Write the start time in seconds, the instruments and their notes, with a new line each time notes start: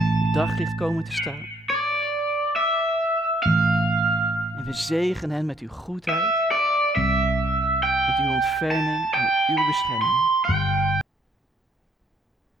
Already playing: picked electric bass A1, overdriven electric guitar A5
1.70 overdriven electric guitar D5
2.56 overdriven electric guitar E5
3.43 picked electric bass A1, overdriven electric guitar F5
6.09 overdriven electric guitar E5
6.51 overdriven electric guitar D5
6.96 picked electric bass C2, overdriven electric guitar E5
7.83 overdriven electric guitar G5
8.71 overdriven electric guitar A5
9.14 overdriven electric guitar G5
9.58 overdriven electric guitar B5
10.02 overdriven electric guitar C6
10.45 overdriven electric guitar G5
10.49 picked electric bass G1